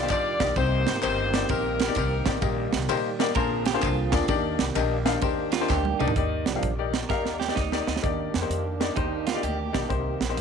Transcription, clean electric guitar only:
3.35 3.65 A#4 medium
3.66 3.82 G4 medium
3.82 4.27 F4 medium
5.53 5.68 F4 medium
5.70 5.99 G4 medium
5.99 6.44 D#4 medium
7.09 7.39 A#4 medium
7.40 7.55 G4 medium
7.55 8.00 D#4 medium
8.96 9.26 D#4 medium
9.27 9.43 F4 medium
9.43 9.88 G4 medium

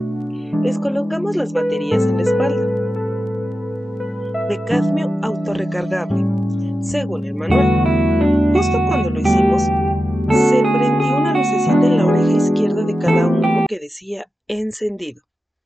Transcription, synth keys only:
0.00 0.54 B2 medium
0.00 0.54 A3 soft
0.00 0.53 D4 medium
0.00 0.54 F#4 medium
0.52 1.53 E3 soft
0.52 1.53 G#3 soft
0.52 1.53 D4 medium
1.56 1.89 B4 medium
1.91 2.92 A2 medium
1.91 2.92 G3 medium
1.91 2.93 C4 medium
1.91 2.27 A4 loud
2.26 2.98 B4 loud
2.96 3.62 A4 medium
4.00 4.36 B4 medium
4.34 5.01 E5 medium
4.70 5.20 E3 medium
4.70 5.20 G3 medium
4.70 5.20 D4 medium
6.09 7.45 A2 medium
6.09 7.46 G3 medium
6.09 7.46 C#4 medium
7.48 8.76 E2 medium
7.48 8.77 D3 medium
7.48 8.77 G3 medium
7.48 8.78 A3 medium
7.54 8.79 B3 medium
7.54 8.80 F#4 loud
9.23 10.19 E2 medium
9.23 10.19 D3 medium
9.23 10.20 G3 medium
9.27 10.21 A3 medium
9.27 10.22 B3 medium
9.27 9.35 F#4 medium
9.36 10.26 G4 medium
10.28 11.55 D3 medium
10.28 11.56 A3 medium
10.28 11.57 B3 medium
10.33 11.58 C#4 medium
10.33 11.59 F#4 loud
11.66 11.99 E3 medium
11.66 12.00 G#3 medium
11.66 12.01 B3 medium
11.72 12.02 D4 medium
11.72 12.02 F#4 medium
12.01 12.97 E3 medium
12.01 12.98 G#3 medium
12.01 12.99 B3 medium
12.06 13.00 D4 medium
12.06 13.01 G#4 medium
13.06 13.67 E3 medium
13.06 13.67 A3 medium
13.06 13.67 B3 medium
13.11 13.67 C4 medium
13.11 13.67 G4 medium

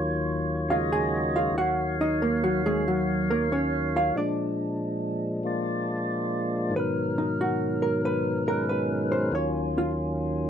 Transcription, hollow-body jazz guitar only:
0.70 0.91 F4 medium
0.70 0.90 F5 medium
0.92 1.35 G#4 medium
0.92 1.35 G#5 medium
1.36 1.56 F4 medium
1.36 1.55 F5 medium
1.58 2.00 F#4 medium
1.58 2.00 F#5 medium
2.01 2.20 D#4 medium
2.01 2.20 D#5 medium
2.22 2.43 A#3 medium
2.22 2.42 A#4 medium
2.44 2.64 F#3 medium
2.44 2.64 F#4 medium
2.66 2.86 G#3 medium
2.66 2.86 G#4 medium
2.88 3.30 F#3 medium
2.88 3.30 F#4 medium
3.31 3.50 A#3 medium
3.31 3.50 A#4 medium
3.52 3.95 C#4 medium
3.52 3.94 C#5 medium
3.96 4.15 F4 medium
3.96 4.15 F5 medium
4.17 5.42 D4 medium
4.17 5.42 D5 medium
6.76 7.18 B4 medium
7.18 7.38 D#4 medium
7.41 7.83 F#4 medium
7.82 8.02 A#4 medium
8.05 8.47 B4 medium
8.48 8.68 A#4 medium
8.69 9.12 B4 medium
9.12 9.32 C5 medium
9.35 9.77 C#5 medium
9.78 9.90 F4 medium

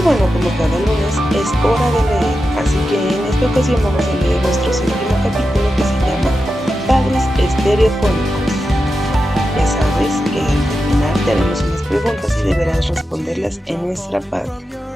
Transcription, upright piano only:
0.00 0.59 C#6 medium
1.17 1.46 D6 loud
1.47 1.61 C6 medium
1.62 1.76 D6 medium
1.76 1.91 C6 medium
1.93 2.07 A5 medium
2.07 2.21 F5 medium
2.21 3.07 A4 medium
2.21 3.09 F#5 medium
3.94 3.98 C#5 medium
3.99 4.43 D5 loud
4.44 4.66 C5 loud
4.67 4.89 B4 loud
4.91 5.12 C5 medium
5.13 5.35 E5 medium
5.35 5.57 D5 loud
5.57 5.79 C5 medium
5.81 6.02 D5 medium
6.02 6.24 F#5 medium
6.25 6.47 E5 loud
6.48 6.69 D5 medium
6.69 6.91 E5 loud
6.93 7.14 A5 medium
7.15 8.45 G5 loud
8.71 9.14 G5 medium
9.14 9.37 A5 loud
9.35 9.56 G5 medium
9.53 9.57 F#5 medium
9.58 10.89 G5 loud

